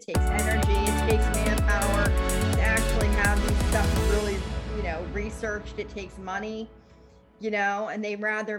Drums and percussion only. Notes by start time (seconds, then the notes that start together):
0.15 kick, closed hi-hat
0.27 closed hi-hat
0.39 open hi-hat
0.51 closed hi-hat
0.63 kick, closed hi-hat
0.75 closed hi-hat
0.87 open hi-hat
0.98 closed hi-hat
1.10 kick, closed hi-hat
1.22 closed hi-hat
1.34 open hi-hat
1.46 closed hi-hat
1.58 kick, closed hi-hat
1.70 closed hi-hat
1.82 open hi-hat
1.94 closed hi-hat
2.05 kick, closed hi-hat
2.17 closed hi-hat
2.29 open hi-hat
2.41 closed hi-hat
2.53 kick, closed hi-hat
2.65 closed hi-hat
2.77 open hi-hat
2.89 closed hi-hat
3.01 kick, closed hi-hat
3.13 closed hi-hat
3.25 kick, open hi-hat
3.37 closed hi-hat
3.48 kick, closed hi-hat
3.60 kick, closed hi-hat
3.72 kick, open hi-hat
3.84 kick, closed hi-hat
3.96 kick, crash